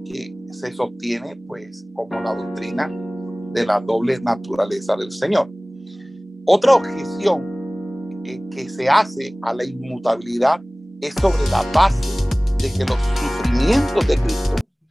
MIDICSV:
0, 0, Header, 1, 4, 480
1, 0, Start_track
1, 0, Key_signature, 6, "major"
1, 0, Tempo, 566038
1, 1800, Time_signature, 4, 2, 24, 8
1, 12388, End_track
2, 0, Start_track
2, 0, Title_t, "Tine electric piano"
2, 0, Program_c, 0, 4
2, 0, Note_on_c, 0, 54, 67
2, 0, Note_on_c, 0, 58, 61
2, 0, Note_on_c, 0, 61, 63
2, 0, Note_on_c, 0, 63, 62
2, 0, Note_on_c, 0, 70, 74
2, 1770, Note_off_c, 0, 54, 0
2, 1771, Note_off_c, 0, 58, 0
2, 1773, Note_off_c, 0, 61, 0
2, 1776, Note_off_c, 0, 63, 0
2, 1778, Note_off_c, 0, 70, 0
2, 1787, Note_on_c, 0, 54, 69
2, 1792, Note_on_c, 0, 58, 63
2, 1796, Note_on_c, 0, 61, 63
2, 1800, Note_on_c, 0, 65, 61
2, 1804, Note_on_c, 0, 70, 75
2, 5608, Note_off_c, 0, 54, 0
2, 5610, Note_off_c, 0, 58, 0
2, 5612, Note_off_c, 0, 61, 0
2, 5614, Note_off_c, 0, 65, 0
2, 5616, Note_off_c, 0, 70, 0
2, 5631, Note_on_c, 0, 54, 67
2, 5635, Note_on_c, 0, 58, 64
2, 5640, Note_on_c, 0, 61, 64
2, 5644, Note_on_c, 0, 63, 63
2, 5647, Note_on_c, 0, 70, 77
2, 9449, Note_off_c, 0, 54, 0
2, 9452, Note_off_c, 0, 58, 0
2, 9454, Note_off_c, 0, 61, 0
2, 9456, Note_off_c, 0, 63, 0
2, 9457, Note_off_c, 0, 70, 0
2, 9466, Note_on_c, 0, 54, 97
2, 9471, Note_on_c, 0, 58, 90
2, 9475, Note_on_c, 0, 61, 91
2, 9479, Note_on_c, 0, 65, 90
2, 9483, Note_on_c, 0, 70, 110
2, 10887, Note_off_c, 0, 54, 0
2, 10890, Note_off_c, 0, 58, 0
2, 10891, Note_off_c, 0, 61, 0
2, 10894, Note_off_c, 0, 65, 0
2, 10896, Note_off_c, 0, 70, 0
2, 10914, Note_on_c, 0, 54, 98
2, 10916, Note_on_c, 0, 58, 89
2, 10918, Note_on_c, 0, 61, 89
2, 10920, Note_on_c, 0, 65, 88
2, 10922, Note_on_c, 0, 70, 110
2, 11131, Note_off_c, 0, 54, 0
2, 11132, Note_off_c, 0, 58, 0
2, 11133, Note_off_c, 0, 61, 0
2, 11134, Note_off_c, 0, 65, 0
2, 11135, Note_off_c, 0, 70, 0
2, 11154, Note_on_c, 0, 54, 83
2, 11156, Note_on_c, 0, 58, 75
2, 11158, Note_on_c, 0, 61, 76
2, 11161, Note_on_c, 0, 65, 78
2, 11163, Note_on_c, 0, 70, 91
2, 11371, Note_off_c, 0, 54, 0
2, 11372, Note_off_c, 0, 58, 0
2, 11373, Note_off_c, 0, 61, 0
2, 11375, Note_off_c, 0, 65, 0
2, 11375, Note_off_c, 0, 70, 0
2, 11389, Note_on_c, 0, 54, 96
2, 11392, Note_on_c, 0, 58, 88
2, 11396, Note_on_c, 0, 61, 85
2, 11402, Note_on_c, 0, 65, 91
2, 11406, Note_on_c, 0, 70, 108
2, 12388, Note_off_c, 0, 54, 0
2, 12388, Note_off_c, 0, 58, 0
2, 12388, Note_off_c, 0, 61, 0
2, 12388, Note_off_c, 0, 65, 0
2, 12388, Note_off_c, 0, 70, 0
2, 12388, End_track
3, 0, Start_track
3, 0, Title_t, "Fingered electric bass"
3, 0, Program_c, 1, 33
3, 9480, Note_on_c, 1, 42, 92
3, 9561, Note_off_c, 1, 42, 0
3, 9719, Note_on_c, 1, 42, 78
3, 9801, Note_off_c, 1, 42, 0
3, 10089, Note_on_c, 1, 46, 83
3, 10157, Note_off_c, 1, 46, 0
3, 10330, Note_on_c, 1, 30, 95
3, 10398, Note_off_c, 1, 30, 0
3, 10679, Note_on_c, 1, 42, 86
3, 10761, Note_off_c, 1, 42, 0
3, 10809, Note_on_c, 1, 42, 99
3, 10877, Note_off_c, 1, 42, 0
3, 11401, Note_on_c, 1, 42, 97
3, 11482, Note_off_c, 1, 42, 0
3, 11641, Note_on_c, 1, 42, 82
3, 11722, Note_off_c, 1, 42, 0
3, 12011, Note_on_c, 1, 46, 83
3, 12079, Note_off_c, 1, 46, 0
3, 12251, Note_on_c, 1, 30, 94
3, 12388, Note_off_c, 1, 30, 0
3, 12388, End_track
4, 0, Start_track
4, 0, Title_t, "Drums"
4, 9478, Note_on_c, 9, 42, 80
4, 9478, Note_on_c, 9, 49, 104
4, 9480, Note_on_c, 9, 36, 117
4, 9563, Note_off_c, 9, 42, 0
4, 9563, Note_off_c, 9, 49, 0
4, 9565, Note_off_c, 9, 36, 0
4, 9609, Note_on_c, 9, 42, 38
4, 9694, Note_off_c, 9, 42, 0
4, 9718, Note_on_c, 9, 46, 101
4, 9802, Note_off_c, 9, 46, 0
4, 9851, Note_on_c, 9, 42, 37
4, 9936, Note_off_c, 9, 42, 0
4, 9956, Note_on_c, 9, 38, 125
4, 9958, Note_on_c, 9, 42, 81
4, 9961, Note_on_c, 9, 36, 105
4, 10041, Note_off_c, 9, 38, 0
4, 10043, Note_off_c, 9, 42, 0
4, 10046, Note_off_c, 9, 36, 0
4, 10089, Note_on_c, 9, 42, 39
4, 10174, Note_off_c, 9, 42, 0
4, 10199, Note_on_c, 9, 46, 104
4, 10284, Note_off_c, 9, 46, 0
4, 10333, Note_on_c, 9, 42, 56
4, 10417, Note_off_c, 9, 42, 0
4, 10441, Note_on_c, 9, 36, 116
4, 10442, Note_on_c, 9, 42, 82
4, 10526, Note_off_c, 9, 36, 0
4, 10526, Note_off_c, 9, 42, 0
4, 10574, Note_on_c, 9, 42, 38
4, 10659, Note_off_c, 9, 42, 0
4, 10681, Note_on_c, 9, 46, 103
4, 10766, Note_off_c, 9, 46, 0
4, 10813, Note_on_c, 9, 42, 38
4, 10898, Note_off_c, 9, 42, 0
4, 10919, Note_on_c, 9, 38, 123
4, 10921, Note_on_c, 9, 36, 107
4, 10922, Note_on_c, 9, 42, 81
4, 11004, Note_off_c, 9, 38, 0
4, 11006, Note_off_c, 9, 36, 0
4, 11006, Note_off_c, 9, 42, 0
4, 11053, Note_on_c, 9, 42, 55
4, 11138, Note_off_c, 9, 42, 0
4, 11162, Note_on_c, 9, 46, 109
4, 11247, Note_off_c, 9, 46, 0
4, 11401, Note_on_c, 9, 36, 121
4, 11402, Note_on_c, 9, 42, 80
4, 11485, Note_off_c, 9, 36, 0
4, 11487, Note_off_c, 9, 42, 0
4, 11533, Note_on_c, 9, 42, 37
4, 11618, Note_off_c, 9, 42, 0
4, 11641, Note_on_c, 9, 46, 103
4, 11725, Note_off_c, 9, 46, 0
4, 11773, Note_on_c, 9, 42, 36
4, 11858, Note_off_c, 9, 42, 0
4, 11879, Note_on_c, 9, 38, 122
4, 11881, Note_on_c, 9, 36, 108
4, 11881, Note_on_c, 9, 42, 80
4, 11964, Note_off_c, 9, 38, 0
4, 11965, Note_off_c, 9, 36, 0
4, 11966, Note_off_c, 9, 42, 0
4, 12013, Note_on_c, 9, 42, 38
4, 12097, Note_off_c, 9, 42, 0
4, 12120, Note_on_c, 9, 46, 111
4, 12204, Note_off_c, 9, 46, 0
4, 12253, Note_on_c, 9, 42, 53
4, 12337, Note_off_c, 9, 42, 0
4, 12358, Note_on_c, 9, 38, 63
4, 12360, Note_on_c, 9, 42, 81
4, 12361, Note_on_c, 9, 36, 125
4, 12388, Note_off_c, 9, 36, 0
4, 12388, Note_off_c, 9, 38, 0
4, 12388, Note_off_c, 9, 42, 0
4, 12388, End_track
0, 0, End_of_file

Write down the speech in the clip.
que se sostiene pues como la doctrina de la doble naturaleza del Señor. Otra objeción eh, que se hace a la inmutabilidad es sobre la base de que los sufrimientos de Cristo